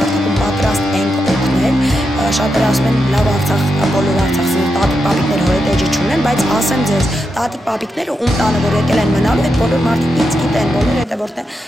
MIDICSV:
0, 0, Header, 1, 4, 480
1, 0, Start_track
1, 0, Tempo, 636267
1, 480, Time_signature, 4, 2, 24, 8
1, 8329, End_track
2, 0, Start_track
2, 0, Title_t, "Distorted electric guitar"
2, 0, Program_c, 0, 30
2, 0, Note_on_c, 0, 55, 92
2, 0, Note_on_c, 0, 62, 106
2, 0, Note_on_c, 0, 67, 115
2, 271, Note_off_c, 0, 55, 0
2, 272, Note_off_c, 0, 62, 0
2, 274, Note_off_c, 0, 67, 0
2, 279, Note_on_c, 0, 55, 95
2, 282, Note_on_c, 0, 62, 103
2, 286, Note_on_c, 0, 67, 99
2, 950, Note_off_c, 0, 55, 0
2, 951, Note_on_c, 0, 48, 92
2, 955, Note_off_c, 0, 62, 0
2, 956, Note_off_c, 0, 67, 0
2, 959, Note_on_c, 0, 55, 92
2, 960, Note_on_c, 0, 60, 104
2, 1430, Note_off_c, 0, 48, 0
2, 1433, Note_off_c, 0, 55, 0
2, 1434, Note_off_c, 0, 60, 0
2, 1435, Note_on_c, 0, 50, 102
2, 1436, Note_on_c, 0, 57, 97
2, 1440, Note_on_c, 0, 62, 107
2, 1911, Note_off_c, 0, 50, 0
2, 1913, Note_off_c, 0, 57, 0
2, 1914, Note_on_c, 0, 48, 96
2, 1915, Note_off_c, 0, 62, 0
2, 1920, Note_on_c, 0, 55, 103
2, 1926, Note_on_c, 0, 60, 120
2, 2392, Note_off_c, 0, 48, 0
2, 2395, Note_off_c, 0, 55, 0
2, 2398, Note_off_c, 0, 60, 0
2, 2401, Note_on_c, 0, 43, 95
2, 2405, Note_on_c, 0, 50, 107
2, 2406, Note_on_c, 0, 55, 115
2, 3155, Note_off_c, 0, 43, 0
2, 3157, Note_off_c, 0, 50, 0
2, 3158, Note_off_c, 0, 55, 0
2, 3164, Note_on_c, 0, 53, 95
2, 3170, Note_on_c, 0, 60, 98
2, 3173, Note_on_c, 0, 65, 108
2, 3636, Note_off_c, 0, 53, 0
2, 3639, Note_off_c, 0, 60, 0
2, 3640, Note_off_c, 0, 65, 0
2, 3644, Note_on_c, 0, 50, 92
2, 3649, Note_on_c, 0, 57, 88
2, 3657, Note_on_c, 0, 62, 102
2, 4109, Note_off_c, 0, 50, 0
2, 4115, Note_off_c, 0, 57, 0
2, 4116, Note_off_c, 0, 62, 0
2, 4118, Note_on_c, 0, 50, 94
2, 4124, Note_on_c, 0, 57, 103
2, 4125, Note_on_c, 0, 62, 118
2, 4790, Note_off_c, 0, 50, 0
2, 4796, Note_off_c, 0, 57, 0
2, 4797, Note_off_c, 0, 62, 0
2, 4799, Note_on_c, 0, 50, 108
2, 4801, Note_on_c, 0, 43, 99
2, 4806, Note_on_c, 0, 55, 103
2, 5275, Note_off_c, 0, 50, 0
2, 5276, Note_off_c, 0, 43, 0
2, 5278, Note_off_c, 0, 55, 0
2, 6235, Note_on_c, 0, 40, 90
2, 6245, Note_on_c, 0, 47, 106
2, 6257, Note_on_c, 0, 52, 96
2, 6988, Note_off_c, 0, 47, 0
2, 7004, Note_off_c, 0, 52, 0
2, 7007, Note_on_c, 0, 52, 85
2, 7016, Note_on_c, 0, 47, 77
2, 7025, Note_off_c, 0, 40, 0
2, 7028, Note_on_c, 0, 40, 72
2, 7665, Note_off_c, 0, 40, 0
2, 7671, Note_off_c, 0, 52, 0
2, 7674, Note_on_c, 0, 40, 80
2, 7676, Note_off_c, 0, 47, 0
2, 7687, Note_on_c, 0, 47, 78
2, 7695, Note_on_c, 0, 52, 97
2, 8146, Note_off_c, 0, 40, 0
2, 8153, Note_off_c, 0, 47, 0
2, 8156, Note_off_c, 0, 52, 0
2, 8160, Note_on_c, 0, 40, 99
2, 8168, Note_on_c, 0, 47, 100
2, 8179, Note_on_c, 0, 52, 98
2, 8329, Note_off_c, 0, 40, 0
2, 8329, Note_off_c, 0, 47, 0
2, 8329, Note_off_c, 0, 52, 0
2, 8329, End_track
3, 0, Start_track
3, 0, Title_t, "Fingered electric bass"
3, 0, Program_c, 1, 33
3, 0, Note_on_c, 1, 43, 96
3, 248, Note_off_c, 1, 43, 0
3, 274, Note_on_c, 1, 43, 100
3, 927, Note_off_c, 1, 43, 0
3, 959, Note_on_c, 1, 36, 95
3, 1410, Note_off_c, 1, 36, 0
3, 1433, Note_on_c, 1, 38, 100
3, 1887, Note_off_c, 1, 38, 0
3, 1923, Note_on_c, 1, 36, 99
3, 2372, Note_off_c, 1, 36, 0
3, 2395, Note_on_c, 1, 31, 110
3, 3130, Note_off_c, 1, 31, 0
3, 3160, Note_on_c, 1, 41, 102
3, 3612, Note_off_c, 1, 41, 0
3, 3642, Note_on_c, 1, 38, 100
3, 4093, Note_off_c, 1, 38, 0
3, 4123, Note_on_c, 1, 38, 98
3, 4772, Note_off_c, 1, 38, 0
3, 4799, Note_on_c, 1, 31, 95
3, 5250, Note_off_c, 1, 31, 0
3, 6239, Note_on_c, 1, 28, 111
3, 6671, Note_off_c, 1, 28, 0
3, 6720, Note_on_c, 1, 35, 91
3, 6973, Note_off_c, 1, 35, 0
3, 6999, Note_on_c, 1, 36, 95
3, 7179, Note_off_c, 1, 36, 0
3, 7196, Note_on_c, 1, 40, 97
3, 7629, Note_off_c, 1, 40, 0
3, 7680, Note_on_c, 1, 38, 103
3, 8111, Note_off_c, 1, 38, 0
3, 8155, Note_on_c, 1, 28, 109
3, 8329, Note_off_c, 1, 28, 0
3, 8329, End_track
4, 0, Start_track
4, 0, Title_t, "Drums"
4, 10, Note_on_c, 9, 38, 124
4, 85, Note_off_c, 9, 38, 0
4, 273, Note_on_c, 9, 49, 76
4, 275, Note_on_c, 9, 36, 113
4, 349, Note_off_c, 9, 49, 0
4, 351, Note_off_c, 9, 36, 0
4, 472, Note_on_c, 9, 36, 107
4, 472, Note_on_c, 9, 49, 96
4, 548, Note_off_c, 9, 36, 0
4, 548, Note_off_c, 9, 49, 0
4, 754, Note_on_c, 9, 49, 65
4, 829, Note_off_c, 9, 49, 0
4, 949, Note_on_c, 9, 49, 92
4, 965, Note_on_c, 9, 38, 124
4, 1024, Note_off_c, 9, 49, 0
4, 1041, Note_off_c, 9, 38, 0
4, 1108, Note_on_c, 9, 38, 34
4, 1184, Note_off_c, 9, 38, 0
4, 1233, Note_on_c, 9, 49, 65
4, 1309, Note_off_c, 9, 49, 0
4, 1433, Note_on_c, 9, 49, 83
4, 1434, Note_on_c, 9, 36, 109
4, 1509, Note_off_c, 9, 49, 0
4, 1510, Note_off_c, 9, 36, 0
4, 1714, Note_on_c, 9, 49, 63
4, 1790, Note_off_c, 9, 49, 0
4, 1916, Note_on_c, 9, 49, 86
4, 1933, Note_on_c, 9, 38, 115
4, 1992, Note_off_c, 9, 49, 0
4, 2008, Note_off_c, 9, 38, 0
4, 2202, Note_on_c, 9, 49, 64
4, 2277, Note_off_c, 9, 49, 0
4, 2397, Note_on_c, 9, 36, 121
4, 2398, Note_on_c, 9, 49, 84
4, 2472, Note_off_c, 9, 36, 0
4, 2474, Note_off_c, 9, 49, 0
4, 2681, Note_on_c, 9, 49, 60
4, 2756, Note_off_c, 9, 49, 0
4, 2877, Note_on_c, 9, 49, 89
4, 2894, Note_on_c, 9, 38, 122
4, 2953, Note_off_c, 9, 49, 0
4, 2969, Note_off_c, 9, 38, 0
4, 3041, Note_on_c, 9, 38, 34
4, 3117, Note_off_c, 9, 38, 0
4, 3162, Note_on_c, 9, 36, 109
4, 3166, Note_on_c, 9, 49, 62
4, 3237, Note_off_c, 9, 36, 0
4, 3242, Note_off_c, 9, 49, 0
4, 3362, Note_on_c, 9, 49, 81
4, 3438, Note_off_c, 9, 49, 0
4, 3642, Note_on_c, 9, 36, 119
4, 3645, Note_on_c, 9, 49, 70
4, 3718, Note_off_c, 9, 36, 0
4, 3721, Note_off_c, 9, 49, 0
4, 3841, Note_on_c, 9, 49, 90
4, 3857, Note_on_c, 9, 38, 122
4, 3916, Note_off_c, 9, 49, 0
4, 3933, Note_off_c, 9, 38, 0
4, 4124, Note_on_c, 9, 36, 114
4, 4125, Note_on_c, 9, 49, 69
4, 4199, Note_off_c, 9, 36, 0
4, 4201, Note_off_c, 9, 49, 0
4, 4322, Note_on_c, 9, 36, 115
4, 4327, Note_on_c, 9, 49, 98
4, 4398, Note_off_c, 9, 36, 0
4, 4402, Note_off_c, 9, 49, 0
4, 4604, Note_on_c, 9, 49, 65
4, 4679, Note_off_c, 9, 49, 0
4, 4801, Note_on_c, 9, 49, 93
4, 4818, Note_on_c, 9, 38, 125
4, 4877, Note_off_c, 9, 49, 0
4, 4893, Note_off_c, 9, 38, 0
4, 4961, Note_on_c, 9, 38, 31
4, 5036, Note_off_c, 9, 38, 0
4, 5083, Note_on_c, 9, 49, 68
4, 5159, Note_off_c, 9, 49, 0
4, 5280, Note_on_c, 9, 57, 104
4, 5281, Note_on_c, 9, 36, 120
4, 5356, Note_off_c, 9, 57, 0
4, 5357, Note_off_c, 9, 36, 0
4, 6239, Note_on_c, 9, 36, 120
4, 6241, Note_on_c, 9, 57, 126
4, 6315, Note_off_c, 9, 36, 0
4, 6317, Note_off_c, 9, 57, 0
4, 6718, Note_on_c, 9, 46, 66
4, 6734, Note_on_c, 9, 38, 125
4, 6793, Note_off_c, 9, 46, 0
4, 6810, Note_off_c, 9, 38, 0
4, 6999, Note_on_c, 9, 36, 92
4, 7075, Note_off_c, 9, 36, 0
4, 7198, Note_on_c, 9, 36, 115
4, 7199, Note_on_c, 9, 46, 61
4, 7273, Note_off_c, 9, 36, 0
4, 7275, Note_off_c, 9, 46, 0
4, 7676, Note_on_c, 9, 46, 70
4, 7693, Note_on_c, 9, 38, 120
4, 7751, Note_off_c, 9, 46, 0
4, 7768, Note_off_c, 9, 38, 0
4, 8157, Note_on_c, 9, 36, 121
4, 8157, Note_on_c, 9, 46, 71
4, 8232, Note_off_c, 9, 36, 0
4, 8233, Note_off_c, 9, 46, 0
4, 8329, End_track
0, 0, End_of_file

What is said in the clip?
հարթակում պատրաստ ենք օգնել։ Շատերը ասում են լավ Արցախ բոլոր արցախցիներ տատիկ պապիկներ հոյետեջը չունեն, բայց ասեմ ձեզ, տատիկ պապիկները ում տանը որ եկել են մնալու, այդ բոլոր մարդիկ ինձ գիտեն, բոլոր հետևորդներ,